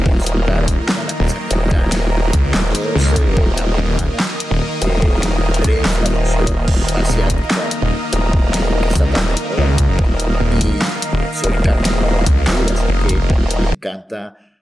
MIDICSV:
0, 0, Header, 1, 5, 480
1, 0, Start_track
1, 0, Tempo, 413793
1, 67, Time_signature, 4, 2, 24, 8
1, 15945, End_track
2, 0, Start_track
2, 0, Title_t, "Supersaw synth"
2, 0, Program_c, 0, 81
2, 0, Note_on_c, 0, 51, 79
2, 0, Note_on_c, 0, 58, 76
2, 0, Note_on_c, 0, 70, 77
2, 0, Note_on_c, 0, 75, 76
2, 67, Note_on_c, 0, 82, 89
2, 3893, Note_off_c, 0, 82, 0
2, 3907, Note_on_c, 0, 87, 93
2, 7733, Note_off_c, 0, 87, 0
2, 7746, Note_on_c, 0, 82, 87
2, 11572, Note_off_c, 0, 82, 0
2, 11587, Note_on_c, 0, 77, 89
2, 15413, Note_off_c, 0, 77, 0
2, 15427, Note_on_c, 0, 82, 90
2, 15945, Note_off_c, 0, 51, 0
2, 15945, Note_off_c, 0, 58, 0
2, 15945, Note_off_c, 0, 70, 0
2, 15945, Note_off_c, 0, 75, 0
2, 15945, Note_off_c, 0, 82, 0
2, 15945, End_track
3, 0, Start_track
3, 0, Title_t, "Detuned saw bass"
3, 0, Program_c, 1, 39
3, 546, Note_on_c, 1, 27, 98
3, 890, Note_off_c, 1, 27, 0
3, 1389, Note_on_c, 1, 27, 97
3, 1488, Note_off_c, 1, 27, 0
3, 2707, Note_on_c, 1, 37, 99
3, 2928, Note_off_c, 1, 37, 0
3, 3427, Note_on_c, 1, 37, 95
3, 3770, Note_off_c, 1, 37, 0
3, 3790, Note_on_c, 1, 30, 94
3, 3888, Note_off_c, 1, 30, 0
3, 4387, Note_on_c, 1, 27, 96
3, 4730, Note_off_c, 1, 27, 0
3, 5229, Note_on_c, 1, 27, 98
3, 5328, Note_off_c, 1, 27, 0
3, 6547, Note_on_c, 1, 37, 100
3, 6768, Note_off_c, 1, 37, 0
3, 8227, Note_on_c, 1, 27, 94
3, 8570, Note_off_c, 1, 27, 0
3, 9069, Note_on_c, 1, 27, 103
3, 9168, Note_off_c, 1, 27, 0
3, 10387, Note_on_c, 1, 37, 99
3, 10608, Note_off_c, 1, 37, 0
3, 11107, Note_on_c, 1, 37, 96
3, 11450, Note_off_c, 1, 37, 0
3, 11469, Note_on_c, 1, 30, 98
3, 11568, Note_off_c, 1, 30, 0
3, 12066, Note_on_c, 1, 27, 97
3, 12410, Note_off_c, 1, 27, 0
3, 12909, Note_on_c, 1, 27, 100
3, 13008, Note_off_c, 1, 27, 0
3, 14226, Note_on_c, 1, 37, 103
3, 14448, Note_off_c, 1, 37, 0
3, 14946, Note_on_c, 1, 29, 93
3, 15408, Note_off_c, 1, 29, 0
3, 15907, Note_on_c, 1, 27, 96
3, 15945, Note_off_c, 1, 27, 0
3, 15945, End_track
4, 0, Start_track
4, 0, Title_t, "Wobble bass"
4, 0, Program_c, 2, 39
4, 67, Note_on_c, 2, 27, 93
4, 528, Note_off_c, 2, 27, 0
4, 1748, Note_on_c, 2, 27, 94
4, 2688, Note_off_c, 2, 27, 0
4, 2947, Note_on_c, 2, 27, 102
4, 3168, Note_off_c, 2, 27, 0
4, 3907, Note_on_c, 2, 27, 89
4, 4368, Note_off_c, 2, 27, 0
4, 5587, Note_on_c, 2, 27, 99
4, 6528, Note_off_c, 2, 27, 0
4, 6787, Note_on_c, 2, 27, 101
4, 7728, Note_off_c, 2, 27, 0
4, 7747, Note_on_c, 2, 27, 93
4, 8208, Note_off_c, 2, 27, 0
4, 9427, Note_on_c, 2, 27, 96
4, 10368, Note_off_c, 2, 27, 0
4, 10627, Note_on_c, 2, 27, 101
4, 10848, Note_off_c, 2, 27, 0
4, 11587, Note_on_c, 2, 27, 92
4, 12048, Note_off_c, 2, 27, 0
4, 13267, Note_on_c, 2, 27, 95
4, 14208, Note_off_c, 2, 27, 0
4, 14466, Note_on_c, 2, 27, 105
4, 14928, Note_off_c, 2, 27, 0
4, 15426, Note_on_c, 2, 27, 96
4, 15888, Note_off_c, 2, 27, 0
4, 15945, End_track
5, 0, Start_track
5, 0, Title_t, "Drums"
5, 67, Note_on_c, 9, 36, 118
5, 183, Note_off_c, 9, 36, 0
5, 307, Note_on_c, 9, 42, 72
5, 423, Note_off_c, 9, 42, 0
5, 787, Note_on_c, 9, 36, 62
5, 787, Note_on_c, 9, 42, 80
5, 903, Note_off_c, 9, 36, 0
5, 903, Note_off_c, 9, 42, 0
5, 1027, Note_on_c, 9, 38, 116
5, 1027, Note_on_c, 9, 39, 85
5, 1143, Note_off_c, 9, 38, 0
5, 1143, Note_off_c, 9, 39, 0
5, 1267, Note_on_c, 9, 42, 77
5, 1383, Note_off_c, 9, 42, 0
5, 1747, Note_on_c, 9, 42, 79
5, 1863, Note_off_c, 9, 42, 0
5, 1987, Note_on_c, 9, 36, 114
5, 2103, Note_off_c, 9, 36, 0
5, 2227, Note_on_c, 9, 38, 59
5, 2227, Note_on_c, 9, 42, 79
5, 2343, Note_off_c, 9, 38, 0
5, 2343, Note_off_c, 9, 42, 0
5, 2707, Note_on_c, 9, 36, 104
5, 2707, Note_on_c, 9, 42, 85
5, 2823, Note_off_c, 9, 36, 0
5, 2823, Note_off_c, 9, 42, 0
5, 2947, Note_on_c, 9, 38, 118
5, 2947, Note_on_c, 9, 39, 89
5, 3063, Note_off_c, 9, 38, 0
5, 3063, Note_off_c, 9, 39, 0
5, 3187, Note_on_c, 9, 42, 79
5, 3303, Note_off_c, 9, 42, 0
5, 3667, Note_on_c, 9, 36, 59
5, 3667, Note_on_c, 9, 42, 77
5, 3783, Note_off_c, 9, 36, 0
5, 3783, Note_off_c, 9, 42, 0
5, 3907, Note_on_c, 9, 36, 116
5, 4023, Note_off_c, 9, 36, 0
5, 4147, Note_on_c, 9, 42, 82
5, 4263, Note_off_c, 9, 42, 0
5, 4627, Note_on_c, 9, 36, 60
5, 4627, Note_on_c, 9, 42, 81
5, 4743, Note_off_c, 9, 36, 0
5, 4743, Note_off_c, 9, 42, 0
5, 4867, Note_on_c, 9, 38, 115
5, 4867, Note_on_c, 9, 39, 85
5, 4983, Note_off_c, 9, 38, 0
5, 4983, Note_off_c, 9, 39, 0
5, 5107, Note_on_c, 9, 42, 81
5, 5223, Note_off_c, 9, 42, 0
5, 5587, Note_on_c, 9, 42, 78
5, 5703, Note_off_c, 9, 42, 0
5, 5827, Note_on_c, 9, 36, 111
5, 5943, Note_off_c, 9, 36, 0
5, 6067, Note_on_c, 9, 38, 59
5, 6067, Note_on_c, 9, 42, 82
5, 6183, Note_off_c, 9, 38, 0
5, 6183, Note_off_c, 9, 42, 0
5, 6430, Note_on_c, 9, 42, 40
5, 6546, Note_off_c, 9, 42, 0
5, 6547, Note_on_c, 9, 36, 105
5, 6547, Note_on_c, 9, 42, 86
5, 6663, Note_off_c, 9, 36, 0
5, 6663, Note_off_c, 9, 42, 0
5, 6787, Note_on_c, 9, 38, 117
5, 6787, Note_on_c, 9, 39, 95
5, 6903, Note_off_c, 9, 38, 0
5, 6903, Note_off_c, 9, 39, 0
5, 7027, Note_on_c, 9, 42, 85
5, 7143, Note_off_c, 9, 42, 0
5, 7507, Note_on_c, 9, 36, 59
5, 7507, Note_on_c, 9, 42, 84
5, 7623, Note_off_c, 9, 36, 0
5, 7623, Note_off_c, 9, 42, 0
5, 7746, Note_on_c, 9, 49, 78
5, 7747, Note_on_c, 9, 36, 118
5, 7862, Note_off_c, 9, 49, 0
5, 7863, Note_off_c, 9, 36, 0
5, 7987, Note_on_c, 9, 42, 84
5, 8103, Note_off_c, 9, 42, 0
5, 8466, Note_on_c, 9, 42, 86
5, 8467, Note_on_c, 9, 36, 62
5, 8582, Note_off_c, 9, 42, 0
5, 8583, Note_off_c, 9, 36, 0
5, 8706, Note_on_c, 9, 38, 118
5, 8706, Note_on_c, 9, 39, 92
5, 8822, Note_off_c, 9, 38, 0
5, 8822, Note_off_c, 9, 39, 0
5, 8947, Note_on_c, 9, 42, 85
5, 9063, Note_off_c, 9, 42, 0
5, 9427, Note_on_c, 9, 42, 84
5, 9543, Note_off_c, 9, 42, 0
5, 9667, Note_on_c, 9, 36, 122
5, 9783, Note_off_c, 9, 36, 0
5, 9907, Note_on_c, 9, 38, 65
5, 9907, Note_on_c, 9, 42, 84
5, 10023, Note_off_c, 9, 38, 0
5, 10023, Note_off_c, 9, 42, 0
5, 10387, Note_on_c, 9, 36, 110
5, 10387, Note_on_c, 9, 42, 81
5, 10503, Note_off_c, 9, 36, 0
5, 10503, Note_off_c, 9, 42, 0
5, 10627, Note_on_c, 9, 38, 119
5, 10627, Note_on_c, 9, 39, 95
5, 10743, Note_off_c, 9, 38, 0
5, 10743, Note_off_c, 9, 39, 0
5, 10867, Note_on_c, 9, 42, 79
5, 10983, Note_off_c, 9, 42, 0
5, 11347, Note_on_c, 9, 36, 63
5, 11347, Note_on_c, 9, 42, 84
5, 11463, Note_off_c, 9, 36, 0
5, 11463, Note_off_c, 9, 42, 0
5, 11587, Note_on_c, 9, 36, 127
5, 11703, Note_off_c, 9, 36, 0
5, 11827, Note_on_c, 9, 42, 77
5, 11943, Note_off_c, 9, 42, 0
5, 12307, Note_on_c, 9, 36, 65
5, 12307, Note_on_c, 9, 42, 83
5, 12423, Note_off_c, 9, 36, 0
5, 12423, Note_off_c, 9, 42, 0
5, 12547, Note_on_c, 9, 38, 126
5, 12547, Note_on_c, 9, 39, 96
5, 12663, Note_off_c, 9, 38, 0
5, 12663, Note_off_c, 9, 39, 0
5, 12787, Note_on_c, 9, 42, 78
5, 12903, Note_off_c, 9, 42, 0
5, 13267, Note_on_c, 9, 42, 80
5, 13383, Note_off_c, 9, 42, 0
5, 13506, Note_on_c, 9, 36, 127
5, 13622, Note_off_c, 9, 36, 0
5, 13747, Note_on_c, 9, 38, 63
5, 13747, Note_on_c, 9, 42, 72
5, 13863, Note_off_c, 9, 38, 0
5, 13863, Note_off_c, 9, 42, 0
5, 14226, Note_on_c, 9, 36, 114
5, 14227, Note_on_c, 9, 42, 81
5, 14342, Note_off_c, 9, 36, 0
5, 14343, Note_off_c, 9, 42, 0
5, 14466, Note_on_c, 9, 38, 124
5, 14466, Note_on_c, 9, 39, 92
5, 14582, Note_off_c, 9, 38, 0
5, 14582, Note_off_c, 9, 39, 0
5, 14707, Note_on_c, 9, 42, 77
5, 14823, Note_off_c, 9, 42, 0
5, 15187, Note_on_c, 9, 36, 65
5, 15187, Note_on_c, 9, 42, 77
5, 15303, Note_off_c, 9, 36, 0
5, 15303, Note_off_c, 9, 42, 0
5, 15426, Note_on_c, 9, 36, 119
5, 15542, Note_off_c, 9, 36, 0
5, 15667, Note_on_c, 9, 42, 75
5, 15783, Note_off_c, 9, 42, 0
5, 15945, End_track
0, 0, End_of_file